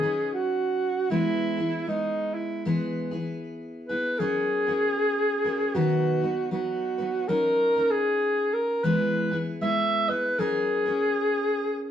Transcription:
Already playing: G#4
0.02 F#3 C#4 D#4 B4
0.34 F#4
1.10 E3 G#3 B3 E4 G#4
1.57 B3 E4 G#4
1.87 G#3 B3 D#4 G#4
2.34 E4
2.65 E3 G#3 B3 E4 G#4
3.11 B3 E4 G#4
3.88 B3 E4 G#4 B4
4.19 F#3 C#4 F#4 G#4 A#4
4.67 C#4 F#4 A#4
5.44 C#4 F#4 A#4
5.74 B2 D#3 F#3 B3 D#4 F#4 B4
6.21 F#3 B3 D#4 B4
6.51 F#3 B3 D#4 F#4 B4
6.98 F#3 B3 D#4 B4
7.28 F#3 C#4 D#4 A#4
7.75 C#4 D#4 A#4
7.91 G#4
8.53 A#4
8.84 E3 G#3 B3 E4 G#4 B4
9.31 B3 E4 G#4
9.61 G#3 B3 E4 G#4 E5
10.09 B3 E4 G#4 B4
10.39 F#3 C#4 F#4 G#4 A#4
10.85 C#4 F#4 A#4

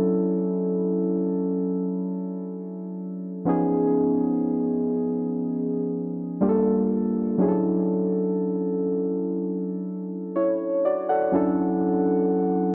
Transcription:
Already playing: F#3 C#4 D4 E4 A4
3.45 F3 B3 C#4 D#4 G#4
6.41 G3 A#3 D4 F4 G4
6.49 A4
7.38 F#3 C#4 D4 E4 G#4
7.48 A4
10.36 E4 C#5
10.85 F#4 D5
11.09 A4 F#5
11.32 F#3 C#4 D4 E4 A4

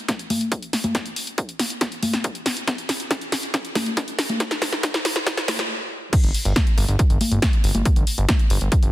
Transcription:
0.08 kick, snare, closed hi-hat
0.19 closed hi-hat
0.30 open hi-hat, high conga
0.41 closed hi-hat
0.52 kick, closed hi-hat
0.62 closed hi-hat
0.73 snare, open hi-hat
0.84 closed hi-hat, high conga
0.95 kick, snare, closed hi-hat
1.06 closed hi-hat
1.16 open hi-hat
1.27 closed hi-hat
1.38 kick, closed hi-hat
1.49 closed hi-hat
1.59 snare, open hi-hat
1.70 closed hi-hat
1.81 kick, snare, closed hi-hat
1.92 closed hi-hat
2.03 open hi-hat, high conga
2.13 snare, closed hi-hat
2.24 kick, closed hi-hat
2.35 closed hi-hat
2.46 snare, open hi-hat
2.57 closed hi-hat
2.67 kick, snare, closed hi-hat
2.78 closed hi-hat
2.89 snare, open hi-hat
3.00 closed hi-hat
3.11 kick, snare, closed hi-hat
3.21 closed hi-hat
3.32 snare, open hi-hat
3.43 closed hi-hat
3.54 kick, snare, closed hi-hat
3.65 closed hi-hat
3.75 snare, open hi-hat, high conga
3.86 closed hi-hat
3.97 kick, snare, closed hi-hat
4.08 closed hi-hat
4.19 snare, open hi-hat
4.29 closed hi-hat, high conga
4.40 kick, snare, closed hi-hat
4.51 snare, closed hi-hat
4.62 snare, open hi-hat
4.73 snare, closed hi-hat
4.83 kick, snare, closed hi-hat
4.94 snare, closed hi-hat
5.05 snare, open hi-hat
5.16 snare, closed hi-hat
5.26 kick, snare, closed hi-hat
5.37 snare, closed hi-hat
5.48 snare, open hi-hat, high conga
5.59 snare, closed hi-hat, high conga
6.13 kick, closed hi-hat, crash
6.24 G1, closed hi-hat
6.34 open hi-hat
6.45 G1, closed hi-hat
6.56 kick, snare, closed hi-hat
6.67 closed hi-hat
6.78 G1, open hi-hat
6.88 G1, closed hi-hat
6.99 kick, closed hi-hat
7.10 G1, closed hi-hat
7.21 open hi-hat, high conga
7.32 G1, closed hi-hat
7.42 kick, snare, closed hi-hat
7.53 closed hi-hat
7.64 G1, open hi-hat
7.75 G1, closed hi-hat, high conga
7.85 kick, closed hi-hat
7.96 G1, closed hi-hat
8.07 open hi-hat
8.18 G1, closed hi-hat
8.29 kick, snare, closed hi-hat
8.39 closed hi-hat
8.50 G1, open hi-hat
8.61 G1, closed hi-hat
8.72 kick, closed hi-hat
8.83 G1, closed hi-hat

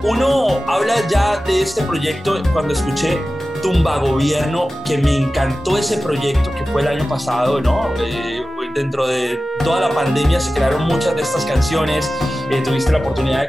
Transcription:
Already playing: C3 C4 G4
0.00 G4 A#4 F5 G#5, pandeiro, shaker
0.14 G#3 C4 G4 G#4 F5 G#5, pandeiro, shaker
0.18 G#4
0.29 G4 F5 G#5, pandeiro, shaker
0.48 F3 A#3 C#4 G#4 C#5 F5 A#5, pandeiro, shaker, surdo
0.66 A#3 C#4 G#4, pandeiro, shaker
0.80 pandeiro
0.95 G#4 C#5 F5 A#5, pandeiro, shaker
1.14 F3 A#3 C#4 G#4 C#5 F5 A#5, pandeiro, shaker, surdo
1.31 C#5 F5 A#5, pandeiro, shaker
1.44 A#3 C#4 G#4 C#5 F5 A#5, pandeiro, shaker
1.59 C#5 F5 A#5, pandeiro, shaker
1.79 F#2 F#3 G#3 C#4 F#4 G#4 C#5 F#5, pandeiro, shaker, surdo
1.96 pandeiro, shaker
2.10 F#4 G#4 C#5 F#5, pandeiro
2.25 F#3 G#3 C#4 F#4 G#4 C#5 F#5, pandeiro, shaker
2.44 C#3 C5, pandeiro, shaker, surdo
2.62 G#4 A#4 C#5 F#5, pandeiro, shaker
2.75 F#3 G#3 C#4 F#4 G#4 C#5 F#5, pandeiro, surdo
2.90 G#4 C#5 F#5, pandeiro, shaker
3.08 G2 D#3 A#3 C#4 D#4 G4 A#4 C#5 D#5, pandeiro, shaker, surdo
3.26 D#3 A#3 C#4, pandeiro, shaker
3.40 pandeiro, shaker
3.55 D#4 G4 C#5 D#5, pandeiro, shaker
3.74 G2 D#3 A#3 C#4 D#4 G4 C#5 D#5, pandeiro, shaker, surdo
3.91 G4 C#5 D#5, pandeiro, shaker
4.05 D#3 A#3 C#4 D#4 G4 C#5 D#5, pandeiro, shaker
4.20 G4 C#5 D#5, pandeiro, shaker
4.39 A2 F3 C4 D#4 F4 A4 C5 D#5, pandeiro, shaker, surdo
4.56 pandeiro, shaker
4.69 F4 A4 C5 D#5, pandeiro, shaker
4.85 F3 C4 D#4 F4 A4 C5 D#5, pandeiro, shaker
5.03 A2 D#5, pandeiro, shaker, surdo
5.21 A4 C5 C#5 D#5, pandeiro, shaker
5.34 F3 C4 D#4 F4 A4 C5 D#5, pandeiro, shaker, surdo
5.50 A4 C5 D#5, pandeiro, shaker
5.69 A#2 G#3 C#4 F4 G#4 C#5 F5 A#5, pandeiro, shaker, surdo
5.87 G#3 C#4 F4, pandeiro, shaker
6.01 pandeiro, shaker
6.15 G#4 C#5 F5 A#5, pandeiro, shaker
6.34 F3 G#3 C#4 F4 G#4 C#5 F5 A#5, pandeiro, shaker, surdo
6.52 C5 C#5 F5 A#5, pandeiro, shaker
6.66 G#3 C#4 F4 G#4 A#4 C#5 F5 A#5, pandeiro
6.81 C#5 F5 A#5, pandeiro, shaker
6.99 C3 G3 C4 E4 G4 C5 E5, pandeiro, shaker, surdo
7.17 pandeiro, shaker
7.31 E4 G4 C5 E5, pandeiro, shaker
7.45 G3 C4 E4 G4 C5 E5, pandeiro, shaker
7.64 G3 C5, pandeiro, shaker, surdo
7.81 G4 A#4 C5 E5, pandeiro, shaker
7.96 G3 C4 E4 G4 G#4 C5 E5, pandeiro
8.11 F4 G4 C5 E5, pandeiro, shaker
8.31 E4
8.97 G4
9.28 A#4
9.60 F3 G#3 C4 G#4 F5 G#5, pandeiro, tamborim, shaker, surdo
9.77 pandeiro, shaker
9.91 G4 G#4 F5 G#5, pandeiro, tamborim, shaker
10.06 G#3 C4 G4 G#4 F5 G#5, pandeiro, tamborim, shaker
10.24 C3, pandeiro, tamborim, shaker, surdo
10.42 G4 F5 G#5, pandeiro, shaker
10.56 G#3 C4 G4 G#4 F5 G#5, pandeiro, tamborim, surdo
10.70 G4 F5 G#5, pandeiro, shaker
10.89 A#2 G#3 C#4 F4 G#4 A#4 C#5 F5 A#5, pandeiro, shaker, surdo
11.07 pandeiro, shaker
11.21 C5, pandeiro, tamborim
11.36 G#3 C#4 F4 G#4 C#5 F5 A#5, pandeiro, shaker
11.55 F3 G#4 C#5 F5 A#5, pandeiro, shaker, surdo
11.72 G#3 C#4 F4 C#5 F5 A#5, pandeiro, tamborim, shaker
11.86 G#4 C5 C#5 F5 A#5, pandeiro
12.00 C#5 F5 A#5, pandeiro, shaker
12.19 C3 G3 A#3 E4 A#4 C5 E5, pandeiro, tamborim, shaker, surdo
12.39 pandeiro, shaker
12.51 E4 A#4 C5 E5, pandeiro, tamborim, shaker
12.66 E4 A#4 C5 E5, pandeiro, tamborim, shaker
12.86 G2 G3 A#3 E4, pandeiro, tamborim, shaker, surdo
13.03 A#4 C5 E5, pandeiro, shaker
13.11 A#4
13.16 A#3 E4 G#4 A#4 C5 E5, pandeiro, tamborim
13.31 A#4 C5 E5, pandeiro, shaker

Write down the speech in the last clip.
uno habla ya de este proyecto, cuando escuché Tumba Gobierno, que me encantó ese proyecto que fue el año pasado, ¿no? Eh, dentro de toda la pandemia se crearon muchas de estas canciones, eh, tuviste la oportunidad de